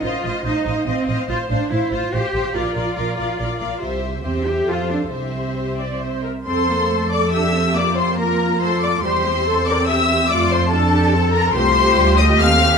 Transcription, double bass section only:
X:1
M:3/4
L:1/8
Q:1/4=142
K:Fphr
V:1 name="Double bass section" clef=bass
=A,,, A,,, A,,, A,,, A,,, A,,, | [K:F] A,,, A,,, A,,, A,,, A,,, A,,, | B,,, B,,, B,,, B,,, B,,, B,,, | C,,2 E,,2 F,,2 |
C,,4- C,, z | F,,6- | F,,6 | E,,6 |
F,,6 | [K:Fmix] C,,2 D,,2 E,,2 |]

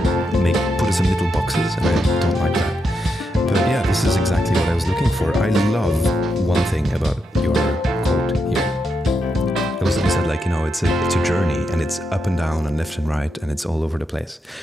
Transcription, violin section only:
X:1
M:4/4
L:1/16
Q:"Swing" 1/4=120
K:F
V:1 name="Violin section"
[Aa]16 | [Ff]2 [Gg]4 [Aa]4 z2 [Ff]3 z | [Gg]2 [Aa]4 [Bb]4 z6 | z16 |
z16 | z16 | z16 |]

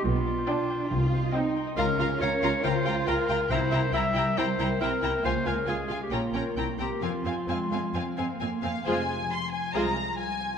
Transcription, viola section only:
X:1
M:4/4
L:1/8
Q:1/4=137
K:Fm
V:1 name="Viola section"
z2 =D2 z2 C2 | F F F F F F F F | =E E E E E E E E | F F F F D D C C |
C C C C C C C C | [A,F] z3 [A,F] z3 |]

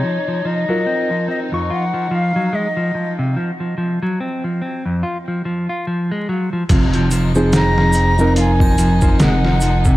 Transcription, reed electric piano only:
X:1
M:4/4
L:1/16
Q:"Swing 16ths" 1/4=72
K:Fphr
V:1 name="Reed electric piano"
z3 [FB]4 [F,d']8- [F,d'] | z16 | z3 [F,CEA]4 [F,CEB]8- [F,CEB] |]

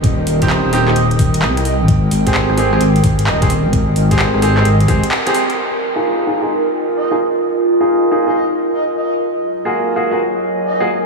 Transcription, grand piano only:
X:1
M:4/4
L:1/16
Q:"Swing 16ths" 1/4=130
K:Fm
V:1 name="Grand piano"
z3 [CEG]3 [CEG] [CEG] z8 | z3 [CGA]3 [CGA] [CGA] z4 z [CGA] z2 | z3 [CGA]3 [CGA] [CGA] z2 [CGA] z2 [CGA] z2 | z3 [EFA]3 [EFA] [EFA] z4 z [EFA] z2 |
z3 [EFA]3 [EFA] [EFA] z8 | z3 [B,F_GA]3 [B,FGA] [B,FGA] z4 z [B,FGA] z2 |]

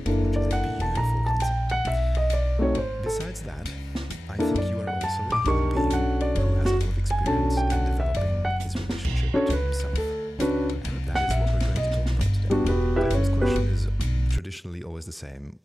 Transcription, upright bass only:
X:1
M:4/4
L:1/8
Q:"Swing" 1/4=133
K:Bm
V:1 name="Upright bass" clef=bass
F,,,2- (3F,,, A,,, E,,, ^A,,,4 | B,,,4 ^G,,,4 | C,,2 E,,2 F,,3 ^A,,, | B,,,4 F,,,4 |
B,,,4 F,,,4 | B,,, z C,,2 D,,2 C,,2 | ^B,,,2 ^A,,,2 =B,,,2 G,,,2 | E,,,2 F,,,2 G,,,2 B,,,2 |]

